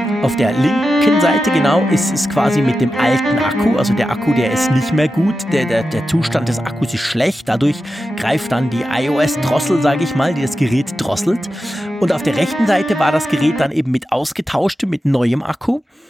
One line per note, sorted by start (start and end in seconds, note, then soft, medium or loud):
0.07 0.21 G#3 medium
0.22 0.52 A#3 medium
0.52 0.82 C4 medium
0.82 1.13 D4 medium
1.12 1.43 D#4 medium
1.44 1.59 C4 medium
1.59 1.74 G#3 medium
1.74 1.89 G3 medium
1.89 2.04 F3 medium
2.04 2.12 G3 medium
2.34 2.63 G#3 medium
2.64 2.72 A#3 medium
2.94 3.23 C4 medium
3.25 3.31 D4 medium
3.40 3.46 D#4 medium
3.55 3.69 G#3 medium
3.70 3.85 G3 medium
3.85 4.16 G#3 medium
4.17 4.47 A#3 medium
4.48 4.80 C4 medium
4.81 4.89 A#3 medium
5.13 5.46 G3 medium
5.47 5.81 F3 medium
5.82 6.15 D#3 medium
6.16 6.81 A#2 medium
7.48 7.63 G3 medium
7.64 7.80 F3 soft
7.80 7.96 G3 medium
7.97 8.12 A#3 medium
8.10 8.41 G#3 medium
8.42 8.73 A#3 medium
8.73 9.04 C4 medium
9.03 9.34 D4 medium
9.33 9.62 C3 soft
9.33 9.63 D#4 medium
9.63 9.94 D4 medium
9.95 10.25 C4 medium
10.25 10.40 A#3 medium
10.40 10.55 G#3 soft
10.55 10.86 G3 medium
10.86 11.01 F3 medium
11.00 11.16 G3 medium
11.15 11.22 G#3 medium
11.31 11.47 F3 medium
11.46 11.52 G3 medium
11.61 11.68 A#3 medium
11.77 12.07 G#3 medium
12.07 12.22 A#3 medium
12.21 12.36 D4 medium
12.35 12.51 C4 medium
12.51 12.66 D#4 medium
12.65 12.96 D4 medium
12.95 13.26 D#4 medium
13.26 13.42 D4 medium
13.41 13.57 A#3 medium
13.55 13.66 C4 medium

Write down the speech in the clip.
auf der linken Seite genau ist es quasi mit dem alten Akku, also der Akku, der ist nicht mehr gut, der, der, der Zustand des Akkus ist schlecht, dadurch greift dann die iOS-Drossel, sage ich mal, die das Gerät drosselt. Und auf der rechten Seite war das Gerät dann eben mit ausgetauschtem, mit neuem Akku.